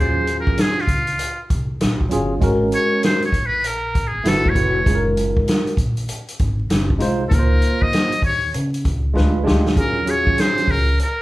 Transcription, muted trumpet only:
0.00 C5
0.40 A#4
0.61 G#4
0.81 F4
2.75 C#5
3.05 C5
3.25 C#5
3.46 B4
3.67 A#4
4.07 G#4
4.28 A4
4.49 C#5
7.29 A4
7.33 A#4
7.82 D#5
8.25 C#5
9.79 A#4
10.10 C#5
10.40 C5
10.71 A#4
11.02 A#4

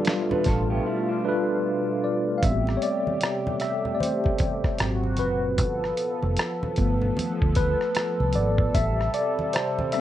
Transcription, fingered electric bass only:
0.31 muted fingered electric bass stroke
0.47 A1
2.43 A1
4.81 G#1
5.20 F#1
5.58 G1
6.23 F1
6.78 G1
7.18 muted fingered electric bass stroke
7.42 D2
8.20 C2
8.35 G#1
8.75 A1

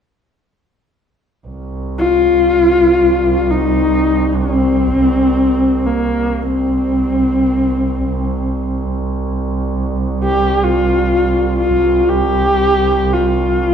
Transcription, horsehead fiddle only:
1.98 F4
3.50 D#4
4.36 C4
5.85 A#3
6.43 C4
10.23 G4
10.63 F4
11.59 F4
12.09 G4
13.12 F4

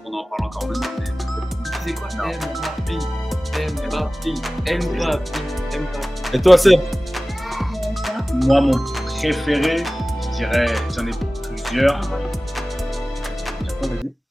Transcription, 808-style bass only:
0.39 A1
1.06 B1
2.87 B1
3.32 D2
3.77 E1
4.67 G1
5.57 D1
6.47 E1
7.06 A1
7.38 D1
7.60 A1
8.28 B1
10.08 B1
10.54 D2
10.98 E1
11.89 G1
12.79 D1
13.69 E1

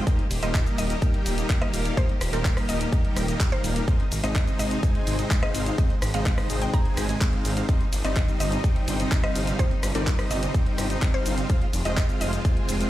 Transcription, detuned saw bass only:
0.31 D#1
0.43 D#1
0.78 D#1
1.26 D#1
1.73 D#1
2.21 D#1
2.33 D#1
2.69 D#1
3.16 D#1
3.64 D#1
4.12 G#1
4.24 G#1
4.59 G#1
5.07 G#1
5.54 G#1
6.02 G#1
6.14 G#1
6.50 G#1
6.97 G#1
7.45 G#1
7.92 G1
8.04 G1
8.40 G1
8.88 G1
9.35 G1
9.83 G1
9.95 G1
10.31 G1
10.78 G1
11.26 G1
11.73 F1
11.85 F1
12.21 F1
12.69 F1

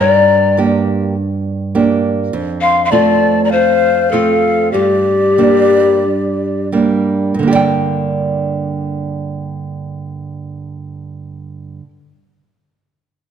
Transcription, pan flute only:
0.00 C#5
0.10 D5
2.61 F5
2.85 F5
2.91 D5
3.45 D5
3.52 C5
4.11 A4
4.72 G4

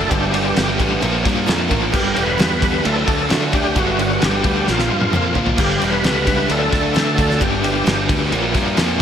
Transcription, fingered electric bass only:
0.11 G1
0.57 G1
0.80 A1
1.03 A#1
1.26 G2
1.49 F2
1.71 A1
1.94 G1
2.17 E1
2.40 E2
2.86 D2
3.08 D2
3.32 D3
3.54 D2
3.76 G1
4.23 G1
4.44 D2
4.69 A#1
4.91 G2
5.13 F2
5.36 A#1
5.59 G1
5.82 E1
6.05 C#2
6.50 D2
6.73 D2
6.96 D3
7.18 D2
7.41 G1
7.87 G1
8.09 D2
8.32 A#1
8.55 G2
8.78 F2

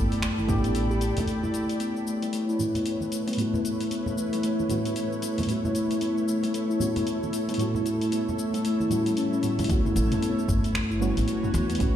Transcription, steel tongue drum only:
0.22 A3
0.38 E4
0.65 B3
0.91 G4
1.01 G4
1.17 A3
1.28 A3
1.43 E4
1.54 A3
1.80 B3
2.07 A3
2.33 A3
2.49 E4
2.75 B3
3.12 A3
3.28 B3
3.38 A3
3.54 E4
3.65 A3
3.91 B3
4.17 A3
4.44 A3
4.60 E4
4.86 B3
5.23 A3
5.39 B3
5.49 A3
5.65 E4
5.75 A3
6.01 B3
6.28 A3
6.54 A3
6.70 E4
6.96 B3
7.33 A3
7.49 B3
7.60 A3
7.76 E4
7.86 A3
8.12 B3
8.39 A3
8.65 A3
8.80 E4
8.91 C#4
9.07 G3
9.17 C#4
9.33 C#4
9.70 A3
9.86 E4
9.96 A3
10.22 B3
10.49 A3
10.75 A3
10.91 E4
11.17 B3
11.54 A3
11.69 B3
11.80 A3

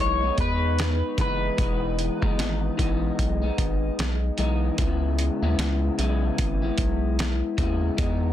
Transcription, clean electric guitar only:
Already playing: E3 G#3 B3 D#4
0.21 G#3 B3 D#4
1.18 E3 G#3 B3 D#4
1.57 E3 G#3 B3 D#4
2.22 E3 G#3 B3 D#4
2.77 E3 G#3 B3 D#4
3.42 G#3 B3 D#4
4.38 E3 G#3 B3 D#4
4.78 C#3 G#3 B3 E4
5.43 C#3 G#3 B3 E4
5.98 C#3 G#3 B3 E4
6.62 G#3 B3 E4
7.57 C#3 G#3 B3 E4
7.97 E3 G#3 B3 D#4

